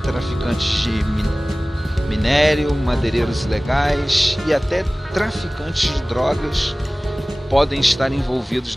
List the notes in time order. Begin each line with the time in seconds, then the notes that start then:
0.03 C#2 C#3 F#3 E4 F#4 G#4 B4 C#5 C#6, kick, hi-hat pedal, open hi-hat
0.16 hi-hat pedal
0.23 E6
0.28 C#2, hi-hat pedal, open hi-hat
0.39 E4 G#4 B4 E5 D#6, open hi-hat
0.52 C#2 E6, snare, clap, hi-hat pedal, open hi-hat
0.65 hi-hat pedal, open hi-hat
0.72 F#6
0.77 C#2, kick, hi-hat pedal, open hi-hat
0.88 G#6, hi-hat pedal, open hi-hat
1.01 C#2, kick, hi-hat pedal, open hi-hat
1.05 E6
1.13 hi-hat pedal, open hi-hat
1.20 F#6
1.24 C#2 E3 E4 G#4 B4 C5, kick, clap, hi-hat pedal, open hi-hat
1.31 C#5
1.36 G#6, hi-hat pedal, open hi-hat
1.48 C#2, snare, clap, hi-hat pedal, open hi-hat
1.52 E6
1.61 hi-hat pedal
1.72 C#2, hi-hat pedal, open hi-hat
1.77 F#6
1.86 open hi-hat
1.96 C#2 C#3 F#3 C#4 F#4 A4 C#5, kick, hi-hat pedal, open hi-hat
2.10 hi-hat pedal
2.21 C#2, kick, hi-hat pedal, open hi-hat
2.32 C#4 F#4 A4 C#5, snare, open hi-hat
2.44 C#2, snare, clap, hi-hat pedal, open hi-hat
2.57 hi-hat pedal
2.69 C#2, kick, hi-hat pedal, open hi-hat
2.81 open hi-hat
2.93 C#2, kick, snare
3.05 snare
3.17 C#2 C#4 F#4 A4 C#5, clap, high tom
3.29 high tom
3.41 C#2, clap, mid tom
3.53 mid tom
3.65 C#2, floor tom
3.78 floor tom
3.89 F#1 F#4 G#4 A4 C#5, kick, closed hi-hat
4.02 closed hi-hat
4.13 F#1, closed hi-hat
4.25 F#4 G#4 A4 C#5, closed hi-hat
4.38 D#6, snare
4.50 closed hi-hat
4.63 F#1, kick, closed hi-hat
4.75 closed hi-hat
4.86 F#1 E6, kick, closed hi-hat
4.99 F#6
5.10 F#1 F#4 G#4 A4 C#5, closed hi-hat
5.24 closed hi-hat
5.34 F#1 G#6, snare
5.47 F#6, closed hi-hat
5.59 F#1, closed hi-hat
5.72 closed hi-hat
5.83 F#1 F#4 G#4 A4 C#5 D#6, kick, closed hi-hat
6.08 F#1 C#6, closed hi-hat
6.19 F#4 G#4 A4 E5, closed hi-hat
6.32 snare
6.56 F#1, kick, closed hi-hat
6.69 closed hi-hat
6.80 F#1, kick, closed hi-hat
7.03 F#1 F#4 G#4 A4 D#5, kick, closed hi-hat
7.17 closed hi-hat
7.28 F#1, snare
7.40 closed hi-hat
7.52 F#1, closed hi-hat
7.64 closed hi-hat
7.76 B1 B2 E4 F#4 A4 B4, kick, closed hi-hat
7.89 closed hi-hat
8.01 B1, closed hi-hat
8.13 E4 F#4 A4 B4, closed hi-hat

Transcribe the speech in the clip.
traficantes de minério, madeireiros ilegais e até traficantes de drogas podem estar envolvidos